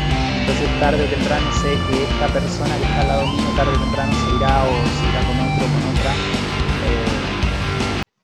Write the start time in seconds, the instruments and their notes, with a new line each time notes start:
Already playing: picked electric bass G1, lead electric guitar G5
0.09 picked electric bass C2, distorted electric guitar C3 G3 C4, lead electric guitar E5 G5, kick, crash
0.28 picked electric bass C2, distorted electric guitar C3 G3, lead electric guitar A4 D5
0.45 picked electric bass C2, distorted electric guitar C3 G3, lead electric guitar A4 D5, snare, open hi-hat
0.64 distorted electric guitar C3 G3 C4, lead electric guitar A4 D5, kick
0.83 picked electric bass C2, distorted electric guitar C3 G3, lead electric guitar A4 C5, kick, open hi-hat
1.00 picked electric bass C2, distorted electric guitar C3 G3, lead electric guitar A4 C5
1.18 picked electric bass C2, distorted electric guitar C3 G3, lead electric guitar A4 C5, snare, open hi-hat
1.37 picked electric bass A#1, distorted electric guitar A#2 F3 A#3, lead electric guitar D5, kick
1.55 picked electric bass A#1, distorted electric guitar A#2 F3, kick, open hi-hat
1.73 picked electric bass F1, distorted electric guitar A#2 F3
1.92 picked electric bass A#1, distorted electric guitar A#2 F3, snare, open hi-hat
2.10 picked electric bass A#1, distorted electric guitar A#2 F3 A#3, kick
2.28 picked electric bass A#1, distorted electric guitar A#2 F3, kick, open hi-hat
2.47 picked electric bass A#1, distorted electric guitar A#2 F3
2.64 picked electric bass A#1, distorted electric guitar A#2 F3, snare, open hi-hat
2.83 picked electric bass D1, distorted electric guitar D2 A2 D3, lead electric guitar G5, kick
3.01 picked electric bass D1, distorted electric guitar D2 A2, kick, open hi-hat
3.20 picked electric bass D1, distorted electric guitar D2 A2, lead electric guitar C6
3.37 picked electric bass D1, distorted electric guitar D2 A2, snare, open hi-hat
3.56 distorted electric guitar D2 A2 D3, lead electric guitar D6, kick
3.74 picked electric bass D1, distorted electric guitar D2 A2, lead electric guitar C6, kick, open hi-hat
3.93 picked electric bass D1, distorted electric guitar D2 A2, lead electric guitar A5
4.11 picked electric bass D1, distorted electric guitar D2 A2, lead electric guitar D6, snare, open hi-hat
4.29 picked electric bass F1, distorted electric guitar D2 A2, kick
4.48 picked electric bass G1, distorted electric guitar G2 D3 G3, kick, open hi-hat
4.66 picked electric bass D1, distorted electric guitar G2 D3, lead electric guitar G5 C6
4.84 picked electric bass G1, distorted electric guitar G2 D3, lead electric guitar G5 C6, snare, open hi-hat
5.03 picked electric bass G1, distorted electric guitar G2 D3 G3, lead electric guitar A#4 G5, kick
5.22 picked electric bass G1, distorted electric guitar G2 D3, lead electric guitar A#4 G5, kick, open hi-hat
5.41 picked electric bass G1, distorted electric guitar G2 D3, lead electric guitar G5
5.59 picked electric bass G1, distorted electric guitar G2 D3, snare, open hi-hat
5.77 distorted electric guitar G2 D3, snare
5.95 picked electric bass G1, distorted electric guitar G2 D3 G3, kick, crash
6.13 picked electric bass G1, distorted electric guitar G2 D3 G3
6.30 picked electric bass G1, distorted electric guitar G2 D3 G3, snare, open hi-hat
6.49 picked electric bass G1, distorted electric guitar G2 D3 G3
6.60 kick
6.68 picked electric bass G1, distorted electric guitar G2 D3 G3, kick, open hi-hat
6.87 picked electric bass G1, distorted electric guitar G2 D3 G3, kick
7.04 picked electric bass F1, distorted electric guitar G2 D3 G3, snare, open hi-hat
7.24 picked electric bass G1, distorted electric guitar G2 D3 G3
7.42 picked electric bass G1, distorted electric guitar G2 D3 G3, kick, open hi-hat
7.60 picked electric bass G1, distorted electric guitar G2 D3 G3
7.78 picked electric bass G1, distorted electric guitar G2 D3 G3, snare, open hi-hat
7.97 distorted electric guitar G2 D3 G3